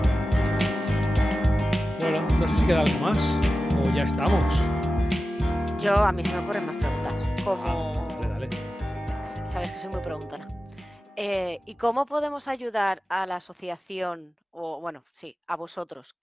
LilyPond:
<<
  \new Staff \with { instrumentName = "Kalimba" } { \time 4/4 \key ees \major \tempo 4 = 106 r1 | r1 | r1 | r1 |
r4. <ees' c''>16 <c' aes'>16 g'16 <g ees'>4. r16 | r1 | }
  \new Staff \with { instrumentName = "Clean electric guitar" } { \time 4/4 \key ees \major <aes, g c' ees'>8 <aes, g c' ees'>4 <aes, g c' ees'>8 <aes, g c' ees'>8. <g c' ees'>8. <aes, g c' ees'>8 | <ees g bes d'>8 <ees g bes d'>4 <ees g bes d'>8 <ees g bes d'>8. <g bes d'>8. <ees g bes d'>8 | <ees g bes f'>8. <g bes f'>8. <ees g bes f'>4. <ees g bes f'>8 <ees g bes f'>16 <g bes f'>16 | <aes ces' ees' bes'>8. <ces' ees' bes'>8. <aes ces' ees' bes'>4. <aes ces' ees' bes'>8 <aes c' ees' g'>16 <c' ees' g'>16 |
<aes c' ees' g'>8. <c' ees' g'>8. <c' ees' g'>4. <aes c' ees' g'>8 <aes c' ees' g'>16 <c' ees' g'>16 | <g bes d' g'>8. <bes d' g'>8. <g bes d' g'>4. <g bes d' g'>8 <g bes d' g'>16 <bes d' g'>16 | }
  \new Staff \with { instrumentName = "Fingered electric bass" } { \clef bass \time 4/4 \key ees \major aes,,8 aes,,8. r16 aes,,8. r16 aes,,4 r8 | ees,8 ees,8. r16 ees,8. r16 ees,4 r8 | ees,8 ees,8. r16 ees,8. r16 ees,4 r8 | aes,,8 aes,,8. r16 aes,,8. r16 aes,,4 aes,,8~ |
aes,,8 aes,,8. r16 aes,,8. r16 aes,,4 r8 | g,,8 g,,8. r16 g,,8. r16 g,,4 r8 | }
  \new DrumStaff \with { instrumentName = "Drums" } \drummode { \time 4/4 <hh bd>8 <hh bd>16 hh16 <hh sn>16 hh16 hh16 hh16 <hh bd>16 sn16 <hh bd>16 hh16 <hh sn>8 hh16 hh16 | <hh bd>8 <hh bd>16 hh16 <hh sn>16 hh16 hh16 hh16 <hh bd sn>16 hh16 <hh tommh>16 <hh tommh>16 hh16 hh16 <hh tomfh>16 <hh tomfh>16 | <hh bd>8 hh16 bd16 <hh sn>8 <hh bd>8 hh16 sn16 <hh bd>8 <hh sn>8 hh8 | <hh bd>8 hh16 bd16 <hh sn>8 <hh bd>8 <hh bd>16 sn16 <hh bd>8 <hh sn>8 <hh bd>8 |
<hh bd>8 hh16 bd16 <hh sn>8 <hh bd>8 hh16 sn16 <hh bd>8 <hh sn>8 hh8 | <hh bd>8 hh16 bd16 <hh sn>8 <hh bd>8 <hh bd>16 sn16 <hh bd>8 <hh sn>8 <hh toml>16 tomfh16 | }
>>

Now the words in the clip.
Bueno, en fin. Bueno, no sé si queda algo más. O ya estamos. Yo, a mí se me ocurren más preguntas. Como. Ah, dale, dale. Sabes que soy muy preguntona. Eh, ¿Y cómo podemos ayudar a la asociación, o bueno, sí, a vosotros?